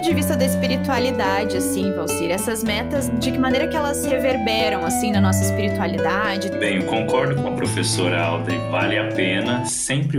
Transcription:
0.08 2.61 F#2 medium
0.08 0.95 D5 loud
0.39 0.83 F#3 soft
0.67 1.12 D4 medium
0.94 1.41 A4 medium
0.94 1.82 B4 medium
1.25 1.69 D4 medium
1.55 1.81 C#4 soft
1.80 2.26 D4 soft
1.80 2.65 A4 medium
2.09 2.53 A4 medium
2.39 2.65 A3 soft
2.66 5.08 E2 medium
2.95 3.38 B2 soft
3.23 3.65 E4 medium
3.48 3.92 B4 medium
3.48 3.89 C#5 medium
3.76 4.19 E4 medium
3.87 4.08 B4 medium
4.03 4.30 D4 soft
4.10 4.31 E5 medium
4.30 4.73 E4 medium
4.30 4.93 G5 medium
4.59 5.01 B4 medium
4.86 5.12 B3 medium
4.92 5.13 F#5 medium
5.11 7.61 G2 medium
5.11 5.99 E5 loud
5.42 5.85 G3 soft
5.70 6.14 E4 medium
5.97 6.42 B4 medium
5.97 6.81 C#5 medium
6.25 6.69 E4 medium
6.52 6.80 D4 soft
6.80 7.25 E4 medium
6.80 7.64 B4 medium
7.09 7.53 B4 medium
7.37 7.64 B3 medium
7.65 9.69 A2 medium
7.93 8.39 E3 soft
8.23 8.69 E4 soft
8.50 9.00 C#5 medium
8.50 8.98 D5 medium
8.82 9.32 E4 medium
8.97 9.45 C#5 medium
9.15 9.44 D4 soft
9.44 9.69 E4 medium
9.44 9.69 A5 medium

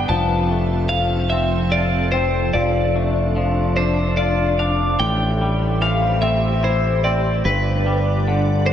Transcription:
0.09 2.51 F1 soft
0.09 0.90 F3 medium
0.09 4.97 F3 medium
0.09 2.53 C4 medium
0.09 2.52 A4 medium
0.09 0.87 A5 medium
0.51 2.95 A3 soft
0.89 2.54 F3 soft
0.89 1.29 F5 medium
1.30 2.12 C4 soft
1.30 1.73 E5 medium
1.72 2.55 F4 soft
1.72 2.11 D5 medium
2.12 2.55 C4 soft
2.12 2.53 C5 medium
2.53 4.96 F1 medium
2.53 3.35 F3 medium
2.53 4.97 D4 medium
2.53 4.97 A4 medium
2.53 3.76 D5 medium
2.96 5.00 A3 soft
3.36 5.00 F3 soft
3.77 4.58 D4 soft
3.77 4.15 C5 medium
4.17 5.00 F4 soft
4.17 4.60 D5 medium
4.59 5.00 D4 soft
4.59 4.99 F5 medium
5.00 7.41 A1 medium
5.00 7.05 A2 soft
5.00 7.43 A3 medium
5.00 7.43 G4 medium
5.00 7.43 C5 medium
5.00 5.82 G5 medium
5.41 7.46 G3 soft
5.82 7.45 E3 soft
5.82 6.20 F5 medium
6.22 7.03 C4 soft
6.22 6.64 E5 medium
6.63 7.45 E4 soft
6.63 7.04 C5 medium
7.04 7.45 C4 soft
7.04 7.45 D5 medium
7.45 8.72 G1 medium
7.45 8.72 G2 medium
7.45 8.72 G3 medium
7.45 8.72 D4 medium
7.45 8.66 B4 medium
7.45 8.72 D5 medium
7.86 8.72 G3 soft
8.28 8.72 D3 soft
8.66 8.72 C5 medium

